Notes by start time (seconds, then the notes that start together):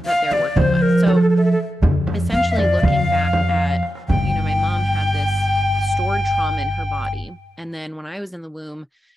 0.06 F5
0.31 D5, darbuka tek, frame drum
0.50 D5
0.56 F3 C5, darbuka dum, frame drum
0.82 A#4
1.07 A4, darbuka tek, frame drum
1.14 A4 A#4
1.21 A4
1.30 A4
1.37 A4 E5
1.44 A4
1.52 A4
1.69 darbuka ka
1.82 F2, darbuka dum, frame drum
2.07 darbuka tek, frame drum
2.31 F2 F5, darbuka ka
2.51 E5
2.56 D5, darbuka tek, frame drum
2.82 F2 F5, darbuka dum, frame drum
3.33 darbuka tek, frame drum
3.58 darbuka tek
3.70 darbuka ka
3.83 darbuka tek
3.95 darbuka ka
4.08 G1 G5, darbuka dum, frame drum